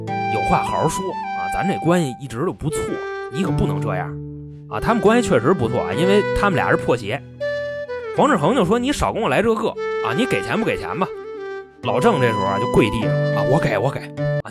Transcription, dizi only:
0.08 0.68 G5 loud
0.67 0.93 B5 loud
0.93 1.02 B5 loud
1.02 1.11 B5 medium
1.10 1.25 A5 medium
1.24 2.14 G5 loud
2.70 2.90 A4 medium
2.88 3.31 G4 medium
3.31 3.45 G4 medium
3.44 4.04 D4 medium
4.70 4.80 A4 medium
4.78 5.05 G4 medium
5.06 5.69 G4 medium
5.67 5.95 A4 medium
5.93 6.50 B4 loud
6.51 6.94 B4 medium
7.40 7.84 D5 medium
7.88 8.01 B4 medium
8.00 8.16 A4 medium
8.15 8.76 G4 medium
9.75 10.09 A4 medium
10.08 10.51 G4 medium
10.54 10.64 A4 medium
10.62 10.72 G4 medium
10.71 10.81 A4 medium
10.80 10.90 G4 medium
10.89 10.99 A4 medium
10.98 11.08 G4 medium
11.06 11.16 A4 medium
11.14 11.26 G4 medium
11.24 11.39 A4 medium
11.38 11.59 G4 medium
11.85 13.03 B5 loud
13.02 13.89 D5 medium
14.18 14.40 D5 medium

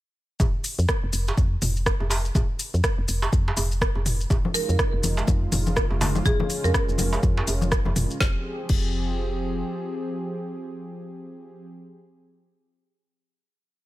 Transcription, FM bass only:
0.40 0.50 F1 loud
0.79 0.86 F2 loud
1.04 1.11 F1 loud
1.13 1.32 F1 medium
1.38 1.56 F2 medium
1.62 1.94 F1 medium
2.01 2.31 F1 medium
2.35 2.45 F1 loud
2.74 2.81 F2 loud
2.98 3.05 F1 loud
3.09 3.27 F1 loud
3.33 3.51 F2 medium
3.57 3.89 F1 loud
3.96 4.26 F1 medium
4.30 4.41 F1 loud
4.69 4.76 F2 loud
4.93 5.01 F1 loud
5.04 5.22 F1 medium
5.28 5.46 F2 medium
5.52 5.84 F1 medium
5.91 6.21 F1 medium
6.26 6.36 F1 loud
6.64 6.71 F2 loud
6.89 6.96 F1 loud
6.99 7.17 F1 medium
7.23 7.42 F2 medium
7.48 7.80 F1 medium
7.86 7.93 F1 loud
7.96 8.07 F1 loud
8.21 8.36 F1 loud
8.70 9.63 F1 loud

